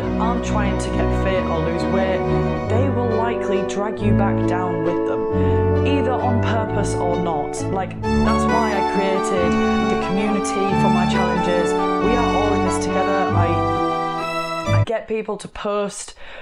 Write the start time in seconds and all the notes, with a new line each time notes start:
0.01 B1 B2 F#3 B3 D#4 F#4 B4 D#5 F#5
0.12 F#4 D#5
0.23 D#4 B4 F#5
0.35 F#4 D#5
0.46 B1 B2 D#4 B4 F#5
0.57 F#4 D#5
0.67 D#4 B4 F#5
0.79 F#4 D#5
0.90 B1 B2 D#4 B4 F#5
1.01 F#4 D#5
1.12 D#4 B4 F#5
1.23 F#4 D#5
1.34 D#2 D#4 F#4 B4 D#5 F#5
1.45 F#4 D#5 F#5
1.56 D#4 B4 D#5
1.67 F#4 D#5 F#5
1.78 D#2 D#4 B4 D#5
1.89 F#4 D#5 F#5
2.00 D#4 B4 D#5
2.11 F#4 D#5 F#5
2.23 D#2 D#4 B4 D#5
2.34 F#4 D#5 F#5
2.45 D#4 B4 D#5
2.56 F#4 D#5 F#5
2.66 G1 G2 G3 B3 F#4 B4 D5
3.11 F#4 B4 D5
3.54 F#4 B4 D5
3.98 A1 A2 A3 C#4 E4 A4 C#5
4.42 E4 A4 C#5
4.86 E4 A4 C#5
5.30 F#1 F#2 D4 F#4 D5
5.75 D4 A4 D5
6.19 G1 G2 G3 D4 E4 B4 E5
6.65 A1 A2 A3 F#4 A4 F#5
7.12 D4 A4 F#5
7.57 A1 A2 C#4 E4 A4 E5
8.03 D2 A3 D4 F#4 A4 F#5 A5
8.26 C#5 C#6
8.48 F#3 D4 B4 B5
8.71 A4 A5
8.93 F#3 D4
9.15 G4 G5
9.36 D2 C#4 F#4 F#5 G5
9.81 G3 C#4
10.02 E4 E5
10.18 A4
10.25 G3 C#4 G4 G5
10.69 D2 F#3 A3 D4 A4 A5
11.13 F#3 D4 B4 B5
11.36 A4 A5
11.58 F#3 D4 F#5
11.79 G4 G5
12.01 F#1 F#2 F#4 F#5
12.45 F#3 D4
12.66 E4 E5
12.88 F#3 D4 F#4 F#5
13.32 G1 G2 E3 B3 E4 G4 E5 G5
13.77 E3 E4
14.21 E3 E4 E5 E6
14.66 G#1 G#2 D4 D5 D6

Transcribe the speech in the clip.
aren't trying to get fit or lose weight, they will likely drag you back down with them, either on purpose or not. Like, that's why I created the community for my challenges. We are all in this together. I I get people to post